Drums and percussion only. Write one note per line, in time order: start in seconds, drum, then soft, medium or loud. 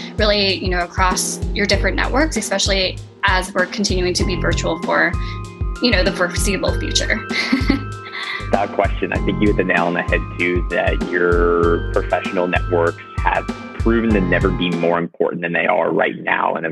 0.18 kick loud
0.18 closed hi-hat medium
0.50 closed hi-hat medium
0.66 kick medium
0.81 closed hi-hat medium
0.98 kick loud
0.98 closed hi-hat soft
1.11 snare loud
1.11 snare medium
1.11 closed hi-hat medium
1.42 kick loud
1.42 closed hi-hat medium
1.73 kick loud
1.73 closed hi-hat medium
2.04 closed hi-hat medium
2.21 closed hi-hat soft
2.35 snare loud
2.35 snare medium
2.35 closed hi-hat medium
2.66 kick loud
2.66 closed hi-hat medium
2.97 closed hi-hat medium
3.28 kick medium
3.28 closed hi-hat medium
3.45 closed hi-hat soft
3.59 snare loud
3.59 snare medium
3.59 closed hi-hat medium
3.90 kick loud
3.90 snare soft
3.90 closed hi-hat medium
4.21 kick loud
4.21 closed hi-hat medium
4.51 kick loud
4.51 closed hi-hat medium
4.82 snare loud
4.82 snare medium
4.82 closed hi-hat medium
5.13 kick loud
5.13 closed hi-hat medium
5.45 closed hi-hat medium
5.61 kick medium
5.76 closed hi-hat medium
5.92 kick loud
5.92 closed hi-hat soft
6.06 snare loud
6.06 snare medium
6.06 closed hi-hat medium
6.37 kick loud
6.37 closed hi-hat medium
6.68 kick loud
6.68 closed hi-hat medium
6.99 closed hi-hat medium
7.30 snare loud
7.30 snare medium
7.30 closed hi-hat loud
7.61 kick loud
7.61 closed hi-hat medium
7.92 closed hi-hat medium
8.23 closed hi-hat medium
8.40 closed hi-hat soft
8.53 snare loud
8.53 closed hi-hat medium
8.85 kick loud
8.85 closed hi-hat medium
9.15 kick loud
9.15 closed hi-hat medium
9.46 kick loud
9.46 closed hi-hat medium
9.77 snare loud
9.77 snare medium
9.77 closed hi-hat medium
10.08 kick loud
10.08 closed hi-hat medium
10.39 closed hi-hat medium
10.56 kick medium
10.70 closed hi-hat medium
10.87 kick loud
10.87 closed hi-hat soft
11.01 snare loud
11.01 snare medium
11.01 closed hi-hat medium
11.32 kick loud
11.32 closed hi-hat medium
11.63 kick loud
11.63 closed hi-hat medium
11.94 closed hi-hat medium
12.10 closed hi-hat soft
12.25 snare loud
12.25 snare medium
12.25 closed hi-hat loud
12.56 kick loud
12.56 closed hi-hat medium
12.87 closed hi-hat medium
13.18 kick loud
13.18 closed hi-hat medium
13.35 closed hi-hat soft
13.48 snare loud
13.48 snare medium
13.48 closed hi-hat medium
13.80 kick loud
13.80 snare soft
13.80 closed hi-hat medium
14.10 kick loud
14.10 closed hi-hat medium
14.41 kick loud
14.41 closed hi-hat medium
14.72 snare loud
14.72 snare medium
14.72 closed hi-hat medium